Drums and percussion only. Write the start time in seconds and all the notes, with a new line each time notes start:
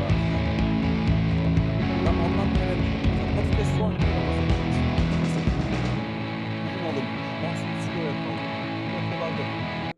0.09 kick, floor tom
0.34 floor tom
0.46 floor tom
0.59 kick
0.83 floor tom
1.07 kick, floor tom
1.31 floor tom
1.45 floor tom
1.56 kick, mid tom
2.06 kick, floor tom
2.32 floor tom
2.44 floor tom
2.55 kick
2.79 floor tom
3.04 kick, floor tom
3.28 floor tom
3.41 floor tom
3.53 kick, mid tom
4.01 kick, floor tom
4.26 floor tom
4.38 floor tom
4.50 kick, snare
4.60 floor tom
4.73 floor tom
4.98 kick, snare
5.12 snare
5.23 snare
5.36 snare
5.47 kick, snare
5.59 snare
5.73 snare
5.84 snare